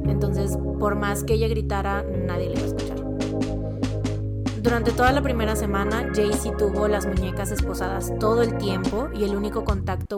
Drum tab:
HH |------------|------------|x-x-x-x-x-x-|x-x-x-x-x-x-|
SD |------------|oo-oo-oo-ooo|------o-----|------o-----|
BD |------------|------------|o---------o-|o---------o-|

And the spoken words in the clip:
Entonces, por más que ella gritara, nadie le iba a escuchar. Durante toda la primera semana, Jaycee tuvo las muñecas esposadas todo el tiempo y el único contacto